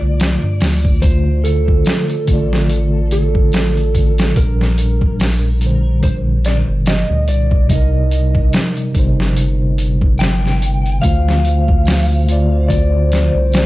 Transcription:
0.00 0.37 C2 medium
0.00 0.97 D3 medium
0.00 0.98 A3 medium
0.00 0.99 F4 medium
0.00 1.00 D5 medium
0.00 1.07 D5 medium
0.20 snare loud
0.20 closed hi-hat medium
0.20 tambourine medium
0.43 0.62 G2 medium
0.61 1.82 D2 loud
0.61 snare medium
0.61 open hi-hat medium
0.85 kick medium
1.00 2.22 D3 medium
1.00 2.24 A3 medium
1.00 1.45 C5 loud
1.00 kick loud
1.00 closed hi-hat medium
1.05 2.25 F4 medium
1.05 2.26 C5 medium
1.44 3.11 A4 medium
1.44 closed hi-hat medium
1.68 kick medium
1.85 snare loud
1.85 closed hi-hat medium
1.85 tambourine medium
2.10 closed hi-hat soft
2.25 4.33 A1 medium
2.25 4.30 D3 medium
2.25 4.32 A3 medium
2.25 kick medium
2.25 closed hi-hat medium
2.31 4.33 F4 medium
2.31 4.34 D5 medium
2.53 snare medium
2.70 closed hi-hat medium
3.11 4.37 A4 medium
3.11 closed hi-hat medium
3.35 kick medium
3.52 snare loud
3.52 closed hi-hat medium
3.52 tambourine medium
3.77 closed hi-hat soft
3.95 kick medium
3.95 closed hi-hat medium
4.18 snare medium
4.18 closed hi-hat medium
4.33 6.63 A#1 medium
4.33 5.55 A#2 medium
4.33 5.56 G3 medium
4.33 5.99 A#4 loud
4.33 kick loud
4.33 closed hi-hat medium
4.38 5.58 D4 medium
4.38 5.59 A#4 medium
4.61 snare soft
4.78 closed hi-hat medium
5.01 kick medium
5.19 snare loud
5.19 open hi-hat medium
5.19 tambourine medium
5.59 7.64 A#2 medium
5.59 7.65 G3 medium
5.59 closed hi-hat medium
5.64 7.66 D3 medium
5.64 7.68 C5 medium
6.03 6.15 C5 medium
6.03 kick loud
6.03 closed hi-hat medium
6.45 6.57 D5 loud
6.45 snare soft
6.45 closed hi-hat medium
6.68 7.04 G1 medium
6.85 7.28 D#5 loud
6.85 snare loud
6.85 closed hi-hat medium
6.85 tambourine medium
7.10 7.29 D2 medium
7.28 8.49 C2 medium
7.28 7.70 D5 medium
7.28 closed hi-hat medium
7.51 kick medium
7.67 8.89 C3 medium
7.67 8.90 G3 medium
7.67 8.49 D#5 medium
7.67 kick loud
7.67 closed hi-hat medium
7.72 8.91 D#4 medium
7.72 8.93 A#4 medium
8.11 closed hi-hat medium
8.35 kick medium
8.53 snare loud
8.53 closed hi-hat medium
8.53 tambourine medium
8.77 closed hi-hat soft
8.91 10.99 G1 medium
8.91 10.97 C3 medium
8.91 10.98 G3 medium
8.91 kick medium
8.91 closed hi-hat medium
8.96 10.99 D#4 medium
8.96 11.01 C5 medium
9.20 snare medium
9.37 closed hi-hat medium
9.78 closed hi-hat medium
10.01 kick medium
10.18 11.01 G5 loud
10.18 snare loud
10.18 closed hi-hat medium
10.18 tambourine medium
10.45 snare soft
10.62 closed hi-hat medium
10.86 closed hi-hat soft
10.99 12.21 D3 medium
10.99 12.23 A3 medium
10.99 13.65 C5 medium
10.99 12.74 F5 loud
10.99 kick loud
11.03 13.30 D2 loud
11.03 12.24 F4 medium
11.03 12.25 C5 medium
11.03 closed hi-hat medium
11.28 snare soft
11.45 closed hi-hat medium
11.68 kick medium
11.85 snare loud
11.85 open hi-hat medium
11.85 tambourine medium
12.24 13.65 D3 medium
12.24 13.65 A3 medium
12.28 13.65 F4 medium
12.28 13.65 D5 medium
12.28 closed hi-hat medium
12.68 13.65 D5 medium
12.68 kick medium
12.68 closed hi-hat medium
13.12 snare medium
13.12 closed hi-hat medium
13.35 13.65 C2 medium
13.52 snare loud
13.52 closed hi-hat medium
13.52 tambourine medium

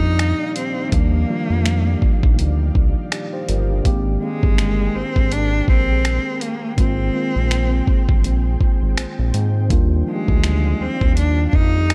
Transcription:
0.00 0.34 F2 medium
0.00 3.87 A#2 medium
0.00 0.92 F3 medium
0.00 0.93 A#3 medium
0.00 0.94 D4 loud
0.00 0.57 D#4 loud
0.00 3.81 D#4 medium
0.00 3.86 D#4 medium
0.00 3.13 G4 medium
0.00 3.81 G4 medium
0.00 3.81 D5 medium
0.00 3.81 F5 medium
0.19 finger snap loud
0.19 closed hi-hat medium
0.56 0.90 C4 medium
0.56 closed hi-hat medium
0.88 1.18 D#3 medium
0.88 1.19 F3 medium
0.88 0.95 A3 medium
0.88 closed hi-hat medium
0.92 1.25 D#2 loud
0.92 1.19 G3 medium
0.92 1.20 A#3 medium
0.92 2.40 A#3 medium
0.92 1.20 D4 medium
0.92 kick loud
1.27 2.29 D#3 medium
1.27 2.29 F3 medium
1.27 2.30 G3 medium
1.27 2.30 A#3 medium
1.27 2.31 F4 medium
1.50 1.96 F2 medium
1.66 finger snap loud
1.66 closed hi-hat medium
2.02 2.11 A#1 soft
2.02 kick medium
2.23 2.41 A#1 medium
2.23 kick medium
2.39 2.71 D2 medium
2.39 closed hi-hat medium
2.75 2.94 C2 medium
2.75 kick medium
3.12 3.32 G4 medium
3.12 3.32 D5 medium
3.12 finger snap loud
3.12 closed hi-hat medium
3.33 3.48 G4 medium
3.33 3.48 C5 medium
3.49 3.81 G1 medium
3.49 3.69 F4 medium
3.49 3.69 A#4 medium
3.49 closed hi-hat medium
3.70 4.05 D4 medium
3.70 3.86 G4 medium
3.84 4.17 G#1 loud
3.84 4.11 D#3 medium
3.84 4.11 G#3 medium
3.84 4.12 A#3 medium
3.84 9.67 C4 medium
3.84 4.12 C4 medium
3.84 4.13 G4 loud
3.84 9.67 G#4 medium
3.84 6.75 A#4 medium
3.84 9.67 G5 medium
3.84 kick medium
3.84 closed hi-hat medium
4.20 5.22 D#3 medium
4.20 5.22 G#3 medium
4.20 4.97 G#3 medium
4.20 5.23 A#3 medium
4.20 5.23 C4 medium
4.20 5.24 G#4 medium
4.43 4.89 G1 medium
4.43 kick medium
4.58 finger snap loud
4.58 closed hi-hat medium
4.95 5.04 G#1 soft
4.95 5.34 C4 loud
5.16 5.62 G#1 medium
5.16 kick medium
5.32 5.68 D4 loud
5.32 closed hi-hat medium
5.68 6.19 A#1 medium
5.68 6.43 C4 loud
5.68 kick medium
6.05 finger snap loud
6.05 closed hi-hat medium
6.41 6.78 A#3 medium
6.41 closed hi-hat medium
6.76 7.10 G#1 loud
6.76 7.04 D#3 medium
6.76 7.04 G#3 medium
6.76 7.05 A#3 medium
6.76 8.21 C4 medium
6.76 7.05 C4 medium
6.76 7.05 F4 medium
6.76 9.67 C5 medium
6.76 kick loud
6.76 closed hi-hat medium
7.13 8.15 D#3 medium
7.13 8.15 G#3 medium
7.13 8.15 A#3 medium
7.13 8.16 C4 medium
7.13 8.16 F4 medium
7.36 7.81 A#1 medium
7.51 finger snap loud
7.51 closed hi-hat medium
7.87 7.96 G1 soft
7.87 kick medium
8.09 8.22 G1 medium
8.09 kick medium
8.24 8.56 A#1 medium
8.24 closed hi-hat medium
8.61 8.69 G#1 soft
8.61 kick medium
8.82 8.96 G#1 medium
8.97 9.06 A#1 soft
8.97 finger snap loud
8.97 closed hi-hat medium
9.19 9.32 A#1 medium
9.34 9.72 G#2 medium
9.34 closed hi-hat medium
9.69 10.03 D#2 loud
9.69 9.96 D#3 medium
9.69 9.97 G3 medium
9.69 9.97 A#3 medium
9.69 9.98 D4 medium
9.69 11.94 F4 medium
9.69 9.98 F4 medium
9.69 11.94 G4 medium
9.69 11.94 D5 medium
9.69 11.94 F5 medium
9.69 kick loud
9.69 closed hi-hat medium
10.06 11.08 F3 medium
10.06 10.83 G#3 medium
10.06 11.08 A#3 medium
10.06 11.09 D4 medium
10.06 11.07 D#4 medium
10.06 10.16 F4 medium
10.15 11.12 G4 medium
10.28 10.74 D2 medium
10.28 kick medium
10.44 finger snap loud
10.44 closed hi-hat medium
10.80 10.89 D#2 soft
10.80 11.18 C4 medium
11.01 11.47 D#2 medium
11.01 kick medium
11.17 11.46 D4 loud
11.17 closed hi-hat medium
11.49 11.57 D4 medium
11.53 11.94 F2 medium
11.53 11.94 D#4 loud
11.53 kick medium
11.90 finger snap loud
11.90 closed hi-hat medium

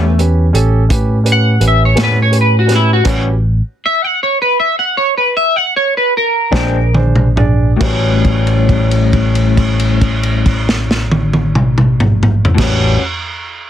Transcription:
0.00 0.50 E2 loud
0.00 0.19 A3 medium
0.00 0.10 G4 soft
0.00 0.11 B4 medium
0.18 0.45 C#4 medium
0.18 0.46 G4 soft
0.18 0.46 B4 medium
0.18 closed hi-hat soft
0.53 0.87 A1 medium
0.53 0.81 C#4 medium
0.53 0.81 G4 medium
0.53 0.81 A4 medium
0.53 closed hi-hat medium
0.89 1.57 A2 medium
0.89 1.16 C#4 medium
0.89 1.17 G4 medium
0.89 1.17 B4 medium
0.89 kick loud
0.89 closed hi-hat medium
1.24 1.52 C#4 medium
1.24 1.52 G4 soft
1.24 1.52 B4 medium
1.24 closed hi-hat medium
1.32 1.64 F#5 medium
1.60 1.94 A1 medium
1.60 1.88 C#4 soft
1.60 1.88 G4 soft
1.60 1.88 B4 medium
1.60 closed hi-hat medium
1.68 1.82 E5 medium
1.85 2.00 C#5 medium
1.94 3.01 A2 loud
1.94 2.19 A2 soft
1.94 2.19 G3 medium
1.94 2.18 B3 medium
1.94 2.23 C#4 medium
1.94 2.18 C#4 medium
1.94 2.23 G4 soft
1.94 2.23 B4 medium
1.94 snare medium
1.94 closed hi-hat medium
2.04 2.18 B4 medium
2.22 2.36 C#5 medium
2.31 2.59 C#4 soft
2.31 2.59 G4 soft
2.31 2.60 B4 medium
2.31 closed hi-hat medium
2.41 2.55 B4 medium
2.59 2.73 F#4 medium
2.66 2.95 C#4 medium
2.66 2.96 G4 soft
2.66 2.96 B4 medium
2.66 snare soft
2.66 closed hi-hat medium
2.75 2.90 E4 medium
2.93 3.08 F#4 medium
3.04 3.60 A1 medium
3.04 3.27 A2 medium
3.04 3.28 G3 medium
3.04 3.32 C#4 medium
3.04 3.28 C#4 medium
3.04 3.32 F#4 medium
3.04 3.28 F#4 medium
3.04 3.32 G4 medium
3.04 3.32 B4 medium
3.04 kick medium
3.04 closed hi-hat medium
3.04 crash medium
3.86 4.00 E5 loud
4.04 4.19 F#5 medium
4.23 4.38 C#5 medium
4.42 4.57 B4 medium
4.60 4.76 E5 medium
4.79 4.95 F#5 medium
4.97 5.14 C#5 medium
5.17 5.34 B4 medium
5.37 5.56 E5 medium
5.56 5.73 F#5 medium
5.76 5.93 C#5 loud
5.97 6.14 B4 medium
6.17 6.95 A#4 medium
6.51 7.77 A#1 loud
6.51 6.78 A#2 medium
6.51 6.77 G#3 medium
6.51 6.77 C4 medium
6.51 6.83 D4 medium
6.51 6.77 D4 medium
6.51 6.84 G#4 medium
6.51 6.84 C5 medium
6.51 kick medium
6.51 snare medium
6.93 7.26 D4 medium
6.93 7.26 G#4 medium
6.93 7.27 C5 medium
6.93 high tom medium
7.16 mid tom medium
7.36 7.69 D4 medium
7.36 7.70 G#4 medium
7.36 7.70 D5 medium
7.36 mid tom medium
7.77 12.44 A1 medium
7.77 12.46 A2 medium
7.77 12.42 F#4 medium
7.77 12.43 G4 medium
7.77 12.44 B4 medium
7.77 crash medium
7.81 12.48 G3 medium
7.81 12.45 C#5 medium
7.81 kick medium
7.85 12.50 C#4 medium
8.24 kick medium
8.24 crash soft
8.47 crash soft
8.69 kick medium
8.69 crash soft
8.91 crash soft
9.13 kick medium
9.13 crash soft
9.35 crash soft
9.57 kick medium
9.57 crash soft
9.79 crash soft
10.01 kick medium
10.01 crash soft
10.23 crash soft
10.46 kick medium
10.46 crash medium
10.69 snare medium
10.91 snare medium
11.11 high tom medium
11.33 high tom medium
11.55 mid tom medium
11.78 mid tom medium
12.00 mid tom medium
12.23 mid tom medium
12.45 floor tom medium
12.55 12.95 A1 medium
12.55 12.96 A2 medium
12.55 12.95 F#4 medium
12.55 12.95 G4 medium
12.55 kick medium
12.55 crash loud
12.59 12.99 G3 medium
12.59 13.01 C#4 medium
12.59 12.96 B4 medium
12.59 12.97 C#5 medium
12.59 snare medium
12.66 13.02 F#4 medium

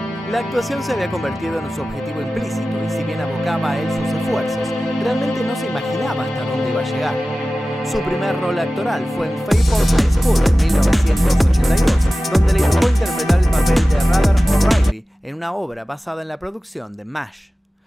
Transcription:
0.00 1.91 E2 medium
0.00 9.47 A2 medium
0.00 1.91 G3 medium
1.95 5.70 E3 medium
1.95 9.47 C4 medium
5.73 9.47 D3 medium
9.51 9.86 E1 loud
9.51 14.93 E3 medium
9.51 14.93 B3 medium
9.51 14.93 G4 medium
9.51 kick loud
9.51 closed hi-hat medium
9.51 crash loud
9.51 shaker medium
9.65 shaker soft
9.75 open hi-hat loud
9.88 10.20 E1 loud
9.88 closed hi-hat medium
9.88 shaker medium
9.98 kick loud
9.98 snare loud
9.98 closed hi-hat medium
9.98 shaker medium
10.12 shaker soft
10.22 10.68 E1 loud
10.22 open hi-hat loud
10.35 closed hi-hat medium
10.35 shaker medium
10.46 kick loud
10.46 closed hi-hat medium
10.46 shaker medium
10.59 snare soft
10.59 shaker soft
10.69 10.91 G1 loud
10.69 open hi-hat loud
10.83 closed hi-hat medium
10.83 shaker medium
10.93 11.15 G1 loud
10.93 kick loud
10.93 snare loud
10.93 closed hi-hat medium
10.93 shaker medium
11.06 closed hi-hat soft
11.06 shaker soft
11.17 11.51 F1 medium
11.17 open hi-hat loud
11.30 closed hi-hat medium
11.30 shaker medium
11.40 kick loud
11.40 closed hi-hat medium
11.40 shaker medium
11.53 11.75 E1 loud
11.53 shaker soft
11.64 open hi-hat loud
11.77 12.09 E1 loud
11.77 closed hi-hat medium
11.77 shaker medium
11.87 kick loud
11.87 snare loud
11.87 closed hi-hat medium
11.87 shaker medium
12.01 shaker soft
12.11 open hi-hat loud
12.24 closed hi-hat medium
12.24 shaker medium
12.35 12.57 E1 loud
12.35 kick loud
12.35 closed hi-hat medium
12.35 shaker medium
12.48 shaker soft
12.58 12.69 D2 loud
12.58 open hi-hat loud
12.72 12.80 E2 loud
12.72 closed hi-hat medium
12.72 shaker medium
12.82 kick loud
12.82 snare loud
12.82 closed hi-hat medium
12.82 shaker medium
12.95 closed hi-hat soft
12.95 shaker soft
13.06 open hi-hat loud
13.19 closed hi-hat medium
13.19 shaker medium
13.29 13.64 E1 loud
13.29 kick loud
13.29 closed hi-hat medium
13.29 shaker medium
13.43 shaker soft
13.53 open hi-hat loud
13.66 13.98 E1 loud
13.66 closed hi-hat medium
13.66 shaker medium
13.76 kick loud
13.76 snare loud
13.76 closed hi-hat medium
13.76 shaker medium
13.90 shaker soft
14.00 14.46 E1 medium
14.00 open hi-hat loud
14.13 closed hi-hat medium
14.13 shaker medium
14.24 kick loud
14.24 closed hi-hat medium
14.24 shaker medium
14.37 snare soft
14.37 shaker soft
14.47 14.69 G1 medium
14.47 open hi-hat loud
14.61 closed hi-hat medium
14.61 shaker medium
14.71 14.93 G1 loud
14.71 kick loud
14.71 snare loud
14.71 closed hi-hat medium
14.71 shaker medium
14.84 closed hi-hat soft
14.84 shaker soft

